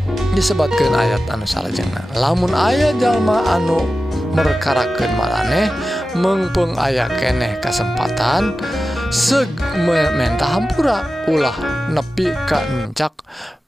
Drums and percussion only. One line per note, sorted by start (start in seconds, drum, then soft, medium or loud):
0.17 hi-hat pedal soft
0.17 ride medium
0.51 ride medium
0.72 snare medium
0.84 hi-hat pedal medium
0.84 ride medium
1.05 ride soft
1.17 ride medium
1.50 hi-hat pedal medium
1.50 ride medium
1.71 snare soft
1.71 ride soft
1.83 ride medium
2.15 hi-hat pedal medium
2.15 ride medium
2.37 kick soft
2.37 ride medium
2.48 ride medium
2.69 snare medium
2.80 hi-hat pedal medium
2.80 ride medium
2.92 snare soft
3.02 snare soft
3.02 ride medium
3.13 ride medium
3.34 ride medium
3.46 hi-hat pedal medium
3.46 ride medium
3.67 ride soft
3.79 ride medium
4.11 hi-hat pedal medium
4.23 floor tom medium
4.33 floor tom medium
4.44 kick medium
4.44 crash medium
4.77 closed hi-hat soft
4.99 snare medium
4.99 ride medium
5.43 closed hi-hat soft
5.65 snare soft
5.76 open hi-hat soft
6.09 closed hi-hat medium
6.43 open hi-hat soft
6.76 closed hi-hat medium
6.97 open hi-hat soft
7.08 open hi-hat soft
7.29 kick medium
7.29 ride medium
7.62 open hi-hat soft
7.74 open hi-hat soft
8.07 closed hi-hat soft
8.28 open hi-hat soft
8.40 open hi-hat soft
8.61 snare medium
8.72 closed hi-hat soft
8.83 snare soft
8.94 snare soft
9.17 snare medium
9.28 snare medium
9.39 snare medium
9.59 kick medium
9.59 crash medium
10.04 closed hi-hat soft
10.26 kick medium
10.26 ride medium
10.71 closed hi-hat medium
10.92 open hi-hat soft
11.04 open hi-hat soft
11.37 closed hi-hat medium
11.69 open hi-hat soft
12.01 closed hi-hat soft
12.22 open hi-hat soft
12.34 open hi-hat soft
12.54 snare medium
12.54 ride medium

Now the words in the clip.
disebatkan ayat anu salajengna. Lamun ayah jalma anu merkarakan maraneh mengpeng ayah keneh kesempatan segmenta hampura. Ulah nepi ka nincak